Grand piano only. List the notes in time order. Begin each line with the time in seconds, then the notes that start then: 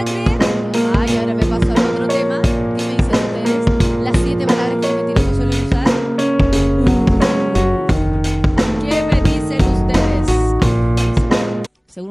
Already playing: A#2
0.39 G#3
0.74 A#3
1.08 A#2
1.41 F3
1.75 A#3
2.09 C#5
2.43 A#2
3.10 G#3
3.45 A#3
3.80 A#2
4.15 F3
4.48 A#3
4.84 C#5
5.16 C#3
5.85 A#3
6.18 C#4
6.52 C#3
6.86 F#3
7.20 C#4
7.55 F#4
7.90 D#3
8.56 A3
8.91 D#4
9.24 D#3
9.60 F#3
9.94 D#4
10.28 F#4
10.63 A#2
11.30 G#3